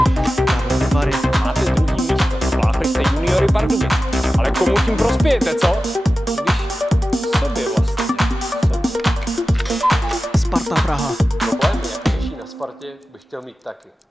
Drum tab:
HH |xxoxxxooxxoxxxox|xxoxxxoxxxoxxxox|xxoxxxooxxoxxxox|xxoxxxoxxxoxxxox|
CP |----x-----x-x---|----x-------x---|----x-----x-x---|----x-------x---|
SD |----------------|----------------|----------------|----------------|
CG |--o--------o-o--|--o-------------|--o--------o-o--|--o-------------|
BD |o---o---o---o---|o---o---o---o---|o---o---o---o---|o---o---o---o---|

HH |xxoxxxooxxoxxxox|xxoxxxoxxxoxxxox|xxoxxxooxxoxxxox|----------------|
CP |----x-----x-x---|----x-------x---|----x-----x-x---|----------------|
SD |----------------|----------------|----------------|o---------------|
CG |--o--------o-o--|--o-------------|--o--------o-o--|----------------|
BD |o---o---o---o---|o---o---o---o---|o---o---o---o---|o---------------|